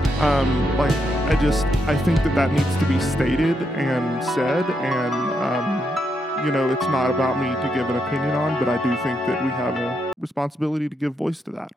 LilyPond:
<<
  \new Staff \with { instrumentName = "Synth bell" } { \time 4/4 \key fis \minor \tempo 4 = 71 r1 | r4 b''8. cis'''16 d'''4 e'''4 | cis'''4. r2 r8 | }
  \new Staff \with { instrumentName = "Analog synth pad" } { \time 4/4 \key fis \minor << { <cis'' a''>1 | <d'' gis''>1 | <cis'' a''>1 | } \\ { <fis' e''>1 | <fis' e''>1~ | <fis' e''>1 | } >> }
  \new Staff \with { instrumentName = "Clean electric guitar" } { \time 4/4 \key fis \minor fis,8 e8 a8 cis'8 cis8 a8 b16 cis'16 a8 | <e gis'>8 d'8 fis'16 gis'16 d'8 e'8 gis'8 e'8 gis'8 | <fis, a'>8 a8 a'8 a8 cis'8 a'8 cis'8 a'8 | }
  \new Staff \with { instrumentName = "Overdriven electric guitar" } { \time 4/4 \key fis \minor <fis, cis e a cis' fis'>4 <e a cis' fis'>4 <fis, cis e a cis' fis'>8 <e a cis' fis'>4. | r1 | r1 | }
  \new Staff \with { instrumentName = "Analog synth bass" } { \clef bass \time 4/4 \key fis \minor fis,,8. a,,8. fis,,8 fis,,4 fis,8 fis,,8 | r1 | r1 | }
  \new DrumStaff \with { instrumentName = "Drums" } \drummode { \time 4/4 <cymc bd>4 <hh sn>8 bd8 <hh bd>8 bd8 <hh sn>4 | r4 r4 r4 r4 | r4 r4 r4 r4 | }
>>